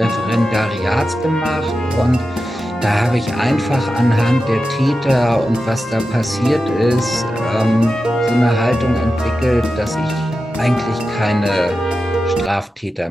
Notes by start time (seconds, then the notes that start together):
Already playing: A#2 C#5
0.01 low conga
0.09 high bongo, high conga, claves, maracas
0.32 C#4 C5, high conga, maracas
0.54 high bongo, high conga, claves, maracas
0.77 F2 A#4, high conga, maracas
1.00 F4, high bongo, high conga, maracas
1.22 A#4, high conga
1.45 F2, high bongo, low bongo, high conga, claves, maracas
1.68 F4 G#4, high conga, maracas
1.91 G#3, high bongo, high conga, maracas
2.14 F4, high conga, claves, maracas
2.36 C4, high bongo, high conga, maracas
2.53 G4
2.59 F3 F4, high bongo, high conga, maracas
2.82 F4, high bongo, high conga, claves, maracas
3.04 G#2 C4, high bongo, high conga, maracas
3.27 G2 G#4, high bongo, low bongo, high conga, maracas
3.49 G3, high bongo, high conga, maracas
3.72 A#4, high bongo, high conga, claves, maracas
3.95 A#3, high conga, maracas
4.18 C5, high bongo, high conga, claves, maracas
4.40 C#3 G4 C#5, high conga, maracas
4.63 C#4, high bongo, high conga, maracas
4.86 G4 A#4, high conga
5.08 C3, high bongo, low bongo, high conga, claves, maracas
5.32 E4, high conga, maracas
5.55 G3 C5, high bongo, high conga, maracas
5.77 C5, high conga, claves, maracas
6.00 C4, high bongo, high conga, maracas
6.22 G2 G4, high bongo, high conga, maracas
6.45 E4, high bongo, high conga, claves, maracas
6.68 C4, high bongo, high conga
6.83 high bongo
6.90 A#2 C5, high conga, maracas
6.99 low bongo
7.13 A#3, low bongo, high conga, maracas
7.36 C#5, high bongo, high conga, claves, maracas
7.59 C#4, high conga, maracas
7.82 D#5, high bongo, high conga, claves, maracas
8.04 A#2 A#4 F5, high conga, maracas
8.27 F4, high bongo, high conga, maracas
8.51 A#4 C#5, high conga
8.73 D#2, high bongo, low bongo, high conga, claves, maracas
8.96 G4, high conga, maracas
9.18 A#3 D#5, high bongo, high conga, maracas
9.41 D#5, high conga, claves, maracas
9.63 D#4, high bongo, high conga, maracas
9.86 D#3 A#4, high bongo, high conga, maracas
10.09 G4, high bongo, high conga, claves, maracas
10.32 C3 D#4, high bongo, high conga
10.54 A#2 G4, high bongo, low bongo, high conga, maracas
10.77 A#3, high bongo, high conga, maracas
11.00 G#4, high bongo, high conga, claves, maracas
11.23 C#4, high conga
11.45 A#4, high bongo, high conga, claves, maracas
11.68 F2 G4 A#4, high conga, maracas
11.91 F4, high bongo, high conga, maracas
12.14 A#4, high conga
12.36 C2 F4, high bongo, low bongo, high conga, claves, maracas